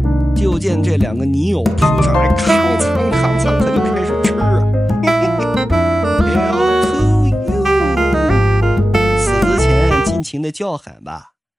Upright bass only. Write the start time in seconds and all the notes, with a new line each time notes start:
Already playing: C2
0.52 G2
1.00 F2
1.81 C2
2.30 F2
3.11 C2
3.59 D#2
4.40 G#1
4.89 A#1
5.70 F2
6.18 D#2
6.99 G#1
7.31 A#1
7.47 C#2
8.28 G#1
8.77 G1
9.58 C2
9.90 E2
10.06 F2